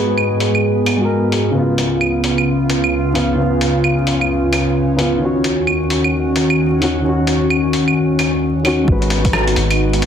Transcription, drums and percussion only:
0.17 claves soft
0.40 open hi-hat medium
0.55 claves soft
0.86 open hi-hat medium
0.86 claves medium
1.32 open hi-hat medium
1.78 open hi-hat medium
2.01 claves medium
2.24 open hi-hat medium
2.38 claves soft
2.70 open hi-hat medium
2.84 claves medium
3.15 open hi-hat medium
3.61 open hi-hat medium
3.84 claves medium
4.07 open hi-hat medium
4.21 claves soft
4.53 open hi-hat medium
4.53 claves medium
4.99 open hi-hat medium
5.44 open hi-hat medium
5.67 claves medium
5.90 open hi-hat medium
6.04 claves soft
6.36 open hi-hat medium
6.50 claves medium
6.82 open hi-hat medium
7.27 open hi-hat medium
7.50 claves medium
7.73 open hi-hat medium
7.88 claves soft
8.19 open hi-hat medium
8.19 claves medium
8.65 open hi-hat medium
8.65 claves medium
8.88 kick loud
9.02 closed hi-hat soft
9.10 open hi-hat medium
9.25 kick loud
9.25 closed hi-hat medium
9.33 cross-stick loud
9.33 claves medium
9.48 closed hi-hat soft
9.56 open hi-hat medium
9.71 closed hi-hat medium
9.71 claves medium
9.93 closed hi-hat soft
10.02 open hi-hat medium

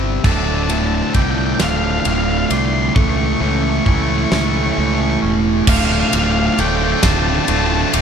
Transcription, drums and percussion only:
0.24 kick loud
0.24 crash medium
0.69 ride medium
1.14 kick medium
1.14 ride medium
1.60 snare loud
1.60 ride medium
2.05 ride medium
2.50 ride medium
2.96 kick loud
3.86 kick medium
4.32 snare loud
5.67 kick loud
5.67 crash loud
6.13 ride medium
6.58 ride medium
7.03 kick medium
7.03 snare loud
7.03 ride loud
7.48 ride medium
7.93 ride medium

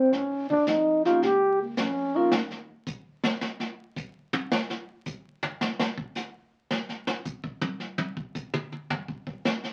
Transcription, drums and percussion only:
0.13 brush sweep medium
0.13 kick soft
0.13 snare soft
0.50 kick medium
0.67 kick soft
0.67 snare medium
0.67 hi-hat pedal medium
1.05 snare soft
1.22 brush sweep soft
1.22 kick soft
1.22 snare soft
1.77 kick soft
1.77 snare medium
1.77 hi-hat pedal medium
2.32 snare medium
2.51 snare soft
2.87 kick medium
2.87 hi-hat pedal medium
3.23 snare medium
3.41 snare medium
3.60 snare soft
3.96 kick medium
3.96 hi-hat pedal soft
4.33 high tom medium
4.52 snare medium
4.70 snare medium
5.06 kick medium
5.06 hi-hat pedal medium
5.43 floor tom medium
5.61 snare medium
5.79 snare loud
5.98 kick medium
6.15 snare soft
6.15 hi-hat pedal medium
6.71 snare medium
6.89 snare soft
7.07 snare medium
7.25 kick medium
7.25 hi-hat pedal soft
7.44 kick medium
7.61 high tom loud
7.80 snare soft
7.98 high tom medium
8.17 kick medium
8.35 kick medium
8.35 hi-hat pedal medium
8.54 mid tom medium
8.72 mid tom soft
8.90 floor tom medium
9.08 kick medium
9.27 kick medium
9.45 snare medium
9.45 hi-hat pedal medium
9.64 snare soft

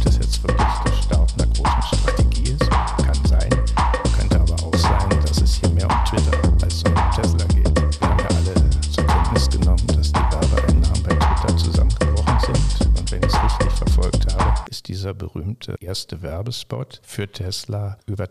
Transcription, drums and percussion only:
0.07 kick loud
0.07 shaker medium
0.22 shaker medium
0.33 shaker loud
0.48 cross-stick loud
0.48 shaker medium
0.59 kick medium
0.59 clap loud
0.59 shaker medium
0.75 shaker medium
0.86 cross-stick medium
0.86 shaker loud
1.02 shaker medium
1.13 kick loud
1.13 shaker medium
1.28 shaker medium
1.39 shaker loud
1.55 shaker medium
1.66 kick medium
1.66 clap medium
1.66 shaker medium
1.82 shaker medium
1.93 open hi-hat medium
1.93 shaker medium
2.08 cross-stick loud
2.08 shaker medium
2.19 kick loud
2.19 shaker medium
2.35 shaker medium
2.45 shaker loud
2.61 cross-stick loud
2.61 shaker medium
2.72 kick medium
2.72 clap loud
2.72 shaker medium
2.87 shaker medium
2.99 shaker loud
3.14 shaker medium
3.25 kick loud
3.25 shaker medium
3.40 shaker medium
3.51 cross-stick loud
3.51 shaker loud
3.67 shaker medium
3.78 kick loud
3.78 clap medium
3.78 shaker medium
3.94 cross-stick loud
3.94 shaker medium
4.05 open hi-hat medium
4.05 shaker medium
4.20 shaker medium
4.31 kick loud
4.31 shaker medium
4.47 shaker medium
4.58 shaker loud
4.73 cross-stick medium
4.73 shaker medium
4.84 kick medium
4.84 clap loud
4.84 shaker medium
5.00 shaker medium
5.11 cross-stick loud
5.11 shaker loud
5.26 shaker medium
5.37 kick loud
5.37 shaker medium
5.53 shaker medium
5.64 shaker loud
5.80 shaker medium
5.91 kick medium
5.91 clap medium
5.91 shaker medium
6.06 shaker medium
6.18 open hi-hat medium
6.18 shaker medium
6.33 cross-stick loud
6.33 shaker medium
6.44 kick loud
6.44 shaker medium
6.59 shaker medium
6.70 shaker loud
6.85 cross-stick loud
6.85 shaker medium
6.97 kick medium
6.97 clap loud
6.97 shaker medium
7.12 shaker medium
7.24 shaker loud
7.39 shaker medium
7.50 kick loud
7.50 shaker medium
7.65 shaker medium
7.76 cross-stick loud
7.76 shaker loud
7.92 shaker medium
8.03 kick medium
8.03 clap medium
8.03 shaker medium
8.19 cross-stick loud
8.19 shaker medium
8.30 open hi-hat medium
8.30 shaker medium
8.45 shaker medium
8.56 kick loud
8.56 shaker medium
8.72 shaker medium
8.83 shaker loud
8.98 cross-stick medium
8.98 shaker medium
9.09 kick medium
9.09 clap loud
9.09 shaker medium
9.25 shaker medium
9.36 cross-stick medium
9.36 shaker loud
9.51 shaker medium
9.62 kick loud
9.62 shaker medium
9.78 shaker medium
9.89 shaker loud
10.04 shaker medium
10.15 kick medium
10.15 clap medium
10.15 shaker medium
10.31 shaker medium
10.42 open hi-hat medium
10.42 shaker medium
10.57 cross-stick loud
10.57 shaker medium
10.69 kick loud
10.69 shaker medium
10.84 shaker medium
10.95 shaker loud
11.10 cross-stick loud
11.10 shaker medium
11.21 kick medium
11.21 clap loud
11.21 shaker medium
11.37 shaker medium
11.48 shaker loud
11.64 shaker medium
11.75 kick loud
11.75 shaker medium
11.90 shaker medium
12.01 cross-stick loud
12.01 shaker loud
12.17 shaker medium
12.28 kick loud
12.28 clap medium
12.28 shaker medium
12.43 cross-stick medium
12.43 shaker medium
12.55 open hi-hat medium
12.55 shaker medium
12.70 shaker medium
12.81 kick loud
12.81 shaker medium
12.96 shaker medium
13.07 shaker loud
13.23 cross-stick loud
13.23 shaker medium
13.34 kick medium
13.34 clap loud
13.34 shaker medium
13.49 shaker medium
13.60 cross-stick medium
13.60 shaker loud
13.76 shaker medium
13.87 kick loud
13.87 shaker medium
14.02 shaker medium
14.13 shaker loud
14.29 shaker medium
14.40 kick medium
14.40 clap medium
14.40 shaker medium
14.56 shaker medium

